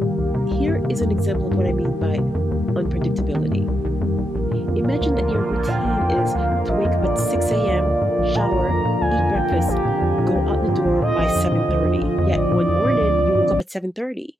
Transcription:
0.00 0.09 A#2 medium
0.00 4.31 D#3 medium
0.00 4.31 G3 medium
0.00 4.30 A#3 medium
0.00 4.31 G4 medium
0.18 0.34 C2 medium
0.34 0.47 C3 medium
0.51 0.63 C2 loud
0.68 0.80 G2 medium
0.84 0.97 C3 medium
1.01 1.17 F2 medium
1.18 1.30 G2 medium
1.34 1.42 C2 loud
1.51 1.67 G2 loud
1.68 1.80 C2 medium
1.85 1.92 C3 medium
2.01 2.13 G2 medium
2.18 2.30 C3 medium
2.35 2.50 F2 medium
2.51 2.63 D#2 medium
2.68 2.75 A#2 medium
2.85 3.01 C2 medium
3.01 3.13 C3 medium
3.18 3.30 C2 loud
3.35 3.50 D#3 medium
3.51 3.63 G2 medium
3.68 3.80 C2 medium
3.85 4.00 C2 medium
4.01 4.17 F2 medium
4.18 4.25 C2 medium
4.34 4.47 A#1 medium
4.34 13.60 D3 medium
4.34 13.60 F3 medium
4.34 9.64 A#3 medium
4.34 13.60 F4 medium
4.34 5.70 A#4 loud
4.51 4.59 A#2 medium
4.68 4.80 F2 medium
4.84 4.96 A#2 medium
5.01 5.17 D2 medium
5.18 5.30 D2 medium
5.34 5.42 G#2 medium
5.51 5.67 A#1 medium
5.68 5.80 A#2 medium
5.68 6.36 G5 loud
5.84 5.97 A#1 loud
6.01 6.13 F2 medium
6.18 6.30 A#2 medium
6.35 6.51 D2 medium
6.35 6.70 F5 loud
6.51 6.63 F2 medium
6.68 6.75 A#1 loud
6.68 7.01 D#5 medium
6.85 7.01 F2 loud
7.02 7.14 A#1 medium
7.02 8.36 D5 loud
7.18 7.25 A#2 medium
7.35 7.47 F2 medium
7.51 7.63 A#2 medium
7.68 7.84 D2 medium
7.85 7.97 D2 medium
8.01 8.09 G#2 medium
8.18 8.34 A#1 medium
8.35 8.47 A#2 medium
8.35 9.03 A#5 loud
8.52 8.64 A#1 loud
8.68 8.80 F2 medium
8.85 8.97 A#2 medium
9.01 9.17 D2 medium
9.01 9.36 G#5 loud
9.18 9.30 F2 medium
9.35 9.42 A#1 loud
9.35 9.68 G5 loud
9.52 9.67 F2 loud
9.68 9.80 A#1 medium
9.68 13.60 C4 medium
9.68 10.64 G4 medium
9.85 9.92 A#2 medium
10.02 10.14 F2 medium
10.18 10.30 A#2 medium
10.35 10.51 D2 medium
10.52 10.64 D2 medium
10.68 10.75 G#2 medium
10.85 11.01 A#1 medium
11.01 11.14 A#2 medium
11.01 11.97 D#5 loud
11.18 11.30 A#1 loud
11.35 11.47 F2 medium
11.52 11.64 A#2 medium
11.68 11.84 D2 medium
11.85 11.97 F2 medium
12.01 12.09 A#1 loud
12.18 12.34 F2 loud
12.35 12.47 A#1 medium
12.35 13.60 D5 loud
12.51 12.59 A#2 medium
12.68 12.80 F2 medium
12.85 12.97 A#2 medium
13.01 13.17 D2 medium
13.18 13.30 D2 medium
13.35 13.42 G#2 medium
13.51 13.60 A#1 medium

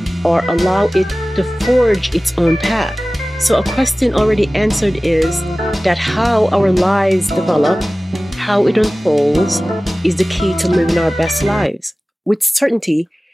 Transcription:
0.00 0.48 F3 medium
0.00 0.48 B3 medium
0.00 0.48 E4 medium
0.06 0.38 F2 medium
0.06 kick soft
0.06 ride medium
0.40 0.49 F2 soft
0.40 0.89 B4 medium
0.58 1.08 E2 medium
0.58 kick soft
0.58 snare medium
0.58 hi-hat pedal medium
0.58 ride medium
0.92 1.10 G4 medium
0.92 ride soft
1.09 1.59 D2 medium
1.09 1.58 A4 medium
1.09 kick soft
1.09 ride medium
1.60 2.10 C2 medium
1.60 kick soft
1.60 snare medium
1.60 hi-hat pedal medium
1.60 ride medium
1.65 1.96 B4 medium
1.94 ride soft
2.12 2.62 B1 medium
2.12 kick soft
2.12 ride medium
2.47 2.95 D5 medium
2.63 3.13 A1 medium
2.63 kick soft
2.63 snare medium
2.63 hi-hat pedal medium
2.63 ride medium
2.97 3.15 B4 medium
2.97 ride soft
3.14 3.65 D2 medium
3.14 kick soft
3.14 ride medium
3.19 3.65 C5 medium
3.66 4.16 B1 medium
3.66 3.89 D5 medium
3.66 kick soft
3.66 snare medium
3.66 hi-hat pedal medium
3.66 ride medium
4.17 4.68 C2 medium
4.17 4.97 D3 medium
4.17 4.97 C4 medium
4.17 4.97 F#4 medium
4.17 4.97 B4 medium
4.17 kick soft
4.17 ride medium
4.69 5.20 B1 medium
4.69 kick soft
4.69 snare medium
4.69 hi-hat pedal medium
4.69 ride medium
5.04 ride soft
5.21 5.71 D2 medium
5.21 5.56 F3 medium
5.21 5.56 F4 medium
5.21 kick soft
5.21 ride medium
5.59 5.74 A3 medium
5.59 5.74 E4 medium
5.59 5.75 F#4 medium
5.59 5.74 A4 medium
5.73 6.23 E2 medium
5.73 kick soft
5.73 snare medium
5.73 hi-hat pedal soft
5.73 ride medium
6.07 6.23 D3 medium
6.07 6.23 C4 medium
6.07 6.24 F#4 medium
6.07 6.24 B4 medium
6.07 ride soft
6.25 6.75 F#2 medium
6.25 kick soft
6.25 ride medium
6.59 6.75 D3 medium
6.59 6.75 C4 medium
6.59 6.75 F#4 medium
6.59 6.75 B4 medium
6.76 7.26 G2 medium
6.76 kick soft
6.76 snare medium
6.76 hi-hat pedal medium
6.76 ride medium
7.11 ride soft
7.28 7.78 A2 medium
7.28 7.62 E3 soft
7.28 7.63 B3 soft
7.28 7.63 C#4 soft
7.28 7.62 E4 medium
7.28 kick soft
7.28 ride medium
7.46 snare soft
7.63 7.78 G3 medium
7.63 7.80 A3 medium
7.63 7.79 C#4 medium
7.63 7.80 E4 medium
7.63 7.79 F#4 medium
7.63 7.81 F#4 medium
7.63 7.81 A4 medium
7.63 snare soft
7.80 8.30 F#2 medium
7.80 kick soft
7.80 snare medium
7.80 hi-hat pedal medium
7.80 ride medium
8.13 8.29 G3 medium
8.13 8.29 C#4 medium
8.13 8.30 F#4 medium
8.13 ride soft
8.31 8.81 B2 medium
8.31 kick soft
8.31 ride medium
8.66 8.81 G3 medium
8.66 8.81 C#4 medium
8.66 8.82 F#4 medium
8.83 9.33 A2 medium
8.83 kick soft
8.83 snare medium
8.83 hi-hat pedal medium
8.83 ride medium
9.18 ride soft
9.34 9.84 G2 medium
9.34 9.65 F3 medium
9.34 9.69 F3 medium
9.34 9.66 B3 medium
9.34 9.69 B3 soft
9.34 9.69 D4 soft
9.34 9.66 E4 medium
9.34 9.68 F4 medium
9.34 kick soft
9.34 ride medium
9.69 9.80 A3 medium
9.69 9.79 E4 medium
9.69 9.79 F4 medium
9.69 9.79 A4 medium
9.86 10.36 F2 medium
9.86 kick soft
9.86 snare medium
9.86 hi-hat pedal medium
9.86 ride medium
10.20 ride medium
10.37 10.87 E2 medium
10.37 10.72 E4 medium
10.37 kick soft
10.72 10.88 F3 medium
10.72 10.88 B3 medium
10.72 10.88 E4 medium
10.72 10.89 G4 medium
10.72 snare soft
10.88 11.39 D#2 medium
10.88 kick soft
10.88 snare medium
10.88 hi-hat pedal medium
10.88 ride medium
10.94 11.25 B4 medium
11.22 ride soft
11.27 11.42 D5 loud
11.40 11.66 D2 medium
11.40 11.66 D3 medium
11.40 11.66 C4 medium
11.40 11.66 F#4 medium
11.40 11.66 B4 medium
11.40 kick soft
11.40 ride medium
11.46 11.66 C5 medium

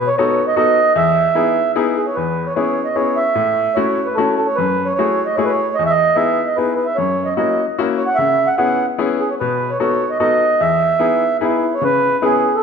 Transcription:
0.07 0.16 C#5 medium
0.17 0.38 B3 medium
0.17 0.38 D#4 medium
0.17 0.39 F#4 medium
0.17 0.39 A4 medium
0.17 0.45 C#5 medium
0.48 0.55 D#5 medium
0.56 0.77 B3 medium
0.56 0.77 D#4 soft
0.56 0.77 F#4 medium
0.56 0.77 A4 medium
0.56 0.93 D#5 loud
0.96 1.25 E2 medium
0.96 1.72 E5 loud
1.35 1.57 B3 medium
1.35 1.57 D#4 soft
1.35 1.56 E4 medium
1.35 1.57 G#4 medium
1.76 1.97 B3 medium
1.76 1.97 D#4 medium
1.76 1.97 E4 medium
1.76 1.97 G#4 medium
1.97 2.07 G#4 medium
2.06 2.16 C#5 medium
2.15 2.47 E2 medium
2.15 2.47 B4 medium
2.46 2.54 C#5 medium
2.55 2.78 B3 soft
2.55 2.78 C#4 soft
2.55 2.78 E4 soft
2.55 2.78 G#4 medium
2.55 2.88 C#5 medium
2.85 2.96 D#5 medium
2.95 3.18 B3 soft
2.95 3.18 C#4 soft
2.95 3.18 E4 soft
2.95 3.18 G#4 soft
2.95 3.18 C#5 medium
3.16 3.78 E5 medium
3.35 3.66 A2 medium
3.75 3.98 A3 soft
3.75 3.98 C#4 soft
3.75 3.98 E4 soft
3.75 3.98 F#4 medium
3.75 4.08 C#5 medium
4.05 4.16 B4 medium
4.14 4.38 A3 soft
4.14 4.39 C#4 medium
4.14 4.39 E4 soft
4.14 4.39 F#4 medium
4.14 4.35 A4 medium
4.37 4.47 A4 medium
4.46 4.57 C#5 medium
4.55 4.88 F#2 medium
4.55 4.88 B4 loud
4.85 4.93 C#5 medium
4.95 5.27 C#5 loud
4.99 5.19 A3 soft
4.99 5.19 E4 soft
4.99 5.19 F#4 medium
4.99 5.19 G#4 medium
5.26 5.36 D#5 medium
5.35 5.59 A3 soft
5.35 5.58 E4 soft
5.35 5.58 F#4 soft
5.35 5.59 G#4 medium
5.35 5.43 C#5 medium
5.45 5.52 B4 medium
5.49 5.76 C#5 medium
5.75 5.83 D#5 medium
5.79 6.08 E2 medium
5.86 6.17 D#5 loud
5.86 5.92 E5 medium
6.15 6.37 B3 medium
6.15 6.38 D#4 soft
6.15 6.38 E4 medium
6.15 6.38 G#4 medium
6.15 6.48 E5 medium
6.47 6.57 D#5 soft
6.55 6.79 B3 soft
6.55 6.79 D#4 soft
6.55 6.79 E4 soft
6.55 6.79 G#4 soft
6.55 6.74 B4 medium
6.76 6.87 B4 medium
6.86 6.97 E5 medium
6.95 7.29 F#2 medium
6.95 7.28 C#5 medium
7.25 7.34 D#5 medium
7.36 7.59 A#3 soft
7.36 7.59 C#4 soft
7.36 7.59 E4 soft
7.36 7.59 F#4 medium
7.36 7.66 D#5 medium
7.78 8.00 A#3 medium
7.78 8.00 C#4 soft
7.78 8.00 E4 soft
7.78 8.00 F#4 medium
7.97 8.08 C#5 medium
8.06 8.17 F#5 medium
8.15 8.49 C#3 medium
8.15 8.48 E5 loud
8.47 8.55 F#5 medium
8.57 8.79 B3 medium
8.57 8.80 C#4 soft
8.57 8.80 E4 soft
8.57 8.80 G#4 medium
8.57 8.86 F#5 medium
8.98 9.20 B3 medium
8.98 9.20 C#4 medium
8.98 9.20 E4 medium
8.98 9.20 G#4 medium
9.20 9.30 G#4 medium
9.30 9.34 C#5 medium
9.40 9.70 B2 medium
9.40 9.71 B4 medium
9.70 9.78 C#5 medium
9.79 10.01 B3 medium
9.79 10.01 D#4 soft
9.79 10.01 F#4 medium
9.79 10.01 A4 medium
9.79 10.11 C#5 medium
10.10 10.18 D#5 medium
10.19 10.41 B3 medium
10.19 10.41 D#4 soft
10.19 10.41 F#4 medium
10.19 10.41 A4 medium
10.19 10.61 D#5 loud
10.60 10.91 E2 medium
10.60 11.37 E5 medium
10.99 11.21 B3 medium
10.99 11.22 D#4 soft
10.99 11.22 E4 soft
10.99 11.22 G#4 medium
11.41 11.63 B3 medium
11.41 11.63 D#4 soft
11.41 11.63 E4 medium
11.41 11.75 E4 medium
11.41 11.63 G#4 medium
11.74 11.83 C#5 medium
11.81 12.13 C#3 medium
11.81 12.25 B4 loud
12.22 12.45 B3 medium
12.22 12.44 C#4 soft
12.22 12.44 E4 soft
12.22 12.44 G#4 medium
12.22 12.56 G#4 medium
12.55 12.63 A4 medium

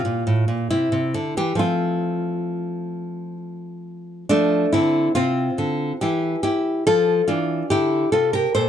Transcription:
0.00 0.67 F4 medium
0.05 0.25 A#2 medium
0.27 0.47 A2 medium
0.48 0.69 A#2 medium
0.70 0.91 C3 medium
0.70 1.34 E4 medium
0.92 1.13 C3 medium
1.14 1.35 D3 medium
1.37 1.55 E3 medium
1.37 1.59 G4 medium
1.55 4.24 F3 medium
1.55 4.25 A3 soft
1.55 4.26 C4 soft
1.55 3.37 F4 medium
4.29 4.65 F3 medium
4.29 4.71 A3 medium
4.29 4.71 D4 loud
4.73 5.08 D3 medium
4.73 5.13 C4 medium
4.73 5.14 E4 medium
5.15 5.49 C3 medium
5.15 5.96 C4 medium
5.15 5.96 F4 medium
5.58 5.92 D3 medium
6.01 6.35 E3 medium
6.01 6.41 E4 medium
6.01 6.41 G4 medium
6.43 6.83 E4 medium
6.43 6.84 G4 medium
6.87 7.21 F3 medium
6.87 7.26 F4 medium
6.87 7.27 A4 medium
7.28 7.62 E3 medium
7.28 7.67 D4 medium
7.28 7.68 F4 medium
7.70 8.04 D3 medium
7.70 8.10 E4 medium
7.70 8.10 G4 loud
8.12 8.46 C3 medium
8.12 8.32 F4 medium
8.12 8.33 A4 medium
8.33 8.54 G4 medium
8.33 8.54 A#4 medium
8.55 8.69 A#2 soft
8.55 8.69 A4 medium
8.55 8.69 C5 medium

